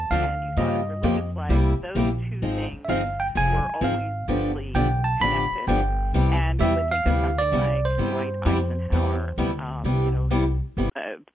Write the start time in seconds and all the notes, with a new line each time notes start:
Already playing: A5
0.11 D2 D3 F3 C4 D4 A4 F5
0.57 G2 C#3 F3 A#3 F4 G4 D#5
1.03 F2 C#3 F3 A#3 F4 G4
1.49 C2 C3 G3 A#3 E4 G4
1.80 muted upright bass stroke
1.95 A#1 C3 G3 A#3 E4 G4
2.42 G#1 F3 C4 D#4 G#4
2.72 muted upright bass stroke
2.85 G1 E5
2.89 F3 C4 D#4 G#4 F5
3.20 G5
3.35 F1 F3 C4 D#4 G#4 G#5
3.65 muted upright bass stroke
3.81 G#1 F3 C4 D#4 G#4 F5
4.28 G1 D3 F3 B3 D4 G4
4.74 B1 D3 F3 B3 D4 G4 G5
5.04 A5
5.21 A1 D3 F3 B3 D4 G4 B5
5.51 muted upright bass stroke
5.67 G1 D3 F3 B3 D4 G4 G5
6.13 C2 C3 G3 B3 E4 G4
6.60 E2 C3 G3 B3 E4 G4 E5
6.91 F5
7.06 D2 C3 G3 B3 E4 G4
7.38 D5
7.52 C2 C3 G3 B3 E4 G4
7.85 C5
7.99 G2 C3 G3 B3 E4 G4
8.45 F2 C3 G3 B3 E4 G4
8.92 E2 C3 G3 B3 E4 G4
9.38 D2 C3 G3 B3 E4 G4
9.84 C2 C3 G3 B3 E4 G4
10.31 C3 G3 B3 E4 G4
10.77 G1 C3 G3 B3 E4 G4